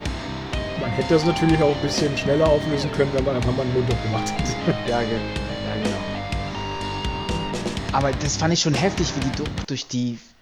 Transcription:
<<
  \new Staff \with { instrumentName = "Lead electric guitar" } { \time 4/4 \key c \minor \tempo 4 = 124 r4 ees''8 f''4 g''4 d''8 | ees''2 r2 | f''8 g''8 f''8 ees''8 \tuplet 3/2 { d''4 c''8~ c''8 d''4 } | \tuplet 3/2 { ees''4 f''8~ } f''8 bes''2 r8 |
r1 | }
  \new Staff \with { instrumentName = "Distorted electric guitar" } { \clef bass \time 4/4 \key c \minor <c, g, c>1 | <c, g, c>1 | <aes, ees aes>1 | <g, d g>1 |
<c, g,>16 <c, g,>16 <c g>16 <g, d>16 <c, g,>8 r8 <ees, bes, ees>8 <c, g, c>8 <bes, f>16 <c, g,>16 <c, g,>16 <c, g,>16 | }
  \new Staff \with { instrumentName = "Distorted electric guitar" } { \clef bass \time 4/4 \key c \minor <c, g, c>4. <c, g, c>2~ <c, g, c>8 | <c, g, c>4. <c, g, c>2~ <c, g, c>8 | <aes, ees aes>4. <aes, ees aes>2~ <aes, ees aes>8 | <g, d g>4. <g, d g>2~ <g, d g>8 |
<c, g,>16 <c, g,>16 <c g>16 <g, d>16 <c, g,>8 r8 <ees, bes, ees>8 <c, g, c>8 <bes, f>16 <c, g,>16 <c, g,>16 <c, g,>16 | }
  \new Staff \with { instrumentName = "Fingered electric bass" } { \clef bass \time 4/4 \key c \minor c,,8 c,8 f,,8 c,8 c,,8 c,,8 ees,,8 c,,8 | c,,8 c,,8 c,,8 c,,8 c,,8 bes,,8 c,,8 ees,,8 | aes,,8 aes,8 c,8 aes,8 aes,,8 aes,,8 c,8 aes,,8 | g,,8 g,,8 g,,8 g,,8 g,,8 f,,8 g,,8 bes,,8 |
c,,16 c,,16 c,16 g,,16 c,,8 r8 ees,,8 c,,8 bes,,16 c,,16 c,,16 c,,16 | }
  \new DrumStaff \with { instrumentName = "Drums" } \drummode { \time 4/4 <cymc bd>4 <cymc bd>4 cymc4 <cymc bd>4 | <cymc sn>4 <cymc bd>4 cymc8 bd8 <cymc bd>4 | <cymc bd>4 <cymc bd>4 cymc4 <cymc bd>4 | <cymc sn>4 <cymc bd>4 cymc8 bd8 <bd sn>8 sn16 sn16 |
<cymc bd>16 bd16 bd16 bd16 <cymc bd>4 <cymc sn>8 bd8 <cymc bd>16 bd16 bd16 bd16 | }
>>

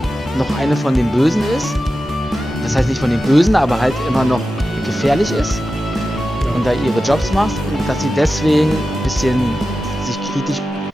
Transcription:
<<
  \new Staff \with { instrumentName = "Lead electric guitar" } { \time 4/4 \key a \mixolydian \tempo 4 = 132 b'8 b'4 r8 a'8 b'4 d''8~ | d''8 d''8 fis''2~ fis''8 r8 | e''8 cis''4 r8 fis''4 fis''4 | e''8 e''8 e''8 cis''4 b'8 a'8 b'8~ |
b'8 b'8 a'4 b'2~ | b'2. r4 | }
  \new Staff \with { instrumentName = "Twelve-string acoustic guitar" } { \time 4/4 \key a \mixolydian <d a d' fis'>8 <d a d' fis'>16 <a d' fis'>16 <d a d' fis'>8. <a d' fis'>8 <a d' fis'>16 <d a d' fis'>8 <d a d' fis'>8 <d a d' fis'>16 <a d' fis'>16 | <d a d' fis'>8 <d a d' fis'>16 <a d' fis'>16 <d a d' fis'>4~ <d a d' fis'>16 <a d' fis'>16 <d a d' fis'>8 <d a d' fis'>8 <e a cis' fis'>16 <a cis' fis'>16 | <a, e a cis' fis'>8 <e a cis' fis'>16 <a cis' fis'>16 <a, e a cis' fis'>8. <a cis' fis'>8 <a cis' fis'>16 <e a cis' fis'>8 <a, e a cis' fis'>8 <e a cis' fis'>16 <a cis' fis'>16 | <a, e a cis' fis'>8 <e a cis' fis'>16 <a cis' fis'>16 <a, e a cis' fis'>4~ <a, e a cis' fis'>16 <a cis' fis'>16 <e a cis' fis'>8 <a, e a cis' fis'>8 <e a cis' fis'>16 <a cis' fis'>16 |
<g, d g b d' g'>8 <g b d' g'>16 <g b d' g'>16 <g, d g b d' g'>8. <g b d' g'>8 <g b d' g'>16 <g b d' g'>8 <g, d g b d' g'>8 <g b d' g'>16 <g b d' g'>16 | <g, d g b d' g'>8 <g b d' g'>16 <g b d' g'>16 <g, d g b d' g'>16 <g b d' g'>4 <g b d' g'>16 <g b d' g'>8 <g, d g b d' g'>8 <g b d' g'>16 <g b d' g'>16 | }
  \new Staff \with { instrumentName = "Overdriven electric guitar" } { \clef bass \time 4/4 \key a \mixolydian r1 | r1 | <a, e a cis' e'>8 <a, e a cis' e'>8 <a, e a cis' e'>8 <a, e a cis' e'>8 <a, e a cis' e'>8 <a, e a cis' e'>8 <a, e a cis' e'>8 <a, e a cis' e'>8 | <a, e a cis' e'>8 <a, e a cis' e'>8 <a, e a cis' e'>8 <a, e a cis' e'>8 <a, e a cis' e'>8 <a, e a cis' e'>8 <a, e a cis' e'>8 <a, e a cis' e'>8 |
<g, d g b d'>8 <g, d g b d'>8 <g, d g b d'>8 <g, d g b d'>8 <g, d g b d'>8 <g, d g b d'>8 <g, d g b d'>8 <g, d g b d'>8 | <g, d g b d'>8 <g, d g b d'>8 <g, d g b d'>8 <g, d g b d'>8 <g, d g b d'>8 <g, d g b d'>8 <g, d g b d'>8 <g, d g b d'>8 | }
  \new Staff \with { instrumentName = "Overdriven electric guitar" } { \clef bass \time 4/4 \key a \mixolydian <d a d'>8 <d a d'>8 <d a d'>8 <d a d'>8 <d a d'>8 <d a d'>8 <d a d'>8 <d a d'>8 | <d a d'>8 <d a d'>8 <d a d'>8 <d a d'>8 <d a d'>8 <d a d'>8 <d a d'>8 <a, e a>8 | <a, e a>8 <a, e a>8 <a, e a>8 <a, e a>8 <a, e a>8 <a, e a>8 <a, e a>8 <a, e a>8 | <a, e a>8 <a, e a>8 <a, e a>8 <a, e a>8 <a, e a>8 <a, e a>8 <a, e a>8 <a, e a>8 |
<g, d g>8 <g, d g>8 <g, d g>8 <g, d g>8 <g, d g>8 <g, d g>8 <g, d g>8 <g, d g>8 | <g, d g>8 <g, d g>8 <g, d g>8 <g, d g>8 <g, d g>8 <g, d g>8 <g, d g>8 <g, d g>8 | }
  \new Staff \with { instrumentName = "Fingered electric bass" } { \clef bass \time 4/4 \key a \mixolydian d,8 d,8 d,8 d8 d,8 b,8 d,8 d8 | d,8 d,8 d,8 d,8 d,8 d,8 d8 a,,8 | a,,8 a,,8 a,,8 a,8 a,,8 g,8 a,,8 a,8 | a,,8 a,,8 a,,8 a,,8 a,,8 a,,8 a,8 a,,8 |
g,,8 g,,8 g,,8 g,8 g,,8 e,8 g,,8 g,8 | g,,8 g,,8 g,,8 g,,8 r2 | }
  \new DrumStaff \with { instrumentName = "Drums" } \drummode { \time 4/4 <hho bd>8 hho8 <hho sn>8 hho8 <hho bd>8 hho8 <hho sn>8 hho16 bd16 | <hho bd>8 hho8 <hho sn>8 hho8 <hho bd>8 hho8 <hho sn>8 <hho bd>8 | hho8 hho8 <hho sn>8 hho8 <hho bd>8 hho8 <hho sn>8 hho16 bd16 | <hho bd>8 hho8 <hho sn>8 hho8 <hho bd>8 hho8 <hho sn>8 hho16 bd16 |
<hho bd>8 hho8 <hho sn>8 hho8 <hho bd>8 hho8 <hho sn>8 hho16 bd16 | <hho bd>8 hho8 <hho sn>8 hho8 r4 r4 | }
>>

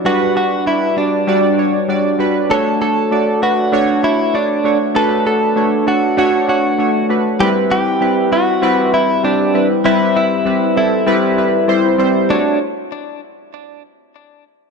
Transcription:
<<
  \new Staff \with { instrumentName = "Clean electric guitar" } { \time 4/4 \key d \major \tempo 4 = 98 fis'8 fis'8 e'8 d'2 r8 | a'8 a'4 fis'4 e'8 d'8. r16 | a'8 a'4 fis'8 fis'8 fis'4 r8 | g'8 g'4 fis'4 e'8 d'8. r16 |
e'8 e'4 e'2 r8 | d'8 r2. r8 | }
  \new Staff \with { instrumentName = "Synth keys" } { \time 4/4 \key d \major <g d' fis' b'>8 <g d' fis' b'>8 <g d' fis' b'>8 <g d' fis' d''>8 <g d' fis' d''>8 <g d' fis' cis''>8 <g d' fis' d''>8 <g d' fis' b'>8 | <a d' fis' cis''>8 <a d' fis' cis''>8 <a d' fis' d''>8 <a d' fis' b'>8 <a d' fis' cis''>8 <a d' fis' cis''>8 <a d' fis' cis''>8 <a d' fis' cis''>8 | <a d' fis' b'>8 <a d' fis' a'>8 <a d' fis' cis''>8 <a d' fis' a'>8 <a d' fis' cis''>8 <a d' fis' cis''>8 <a d' fis' cis''>8 <a d' fis' b'>8 | <g c' e' b'>8 <g c' e' b'>8 <g c' e' b'>8 <g c' e' b'>8 <g c' e' b'>8 <g c' e' b'>8 <g c' e' g'>8 <g c' e' b'>8 |
<g c' e' b'>8 <g c' e' b'>8 <g c' e' b'>8 <g c' e' a'>8 <g c' e' b'>8 <g c' e' b'>8 <g c' e' c''>8 <g c' e' c''>8 | <a d' fis' cis''>8 r2. r8 | }
>>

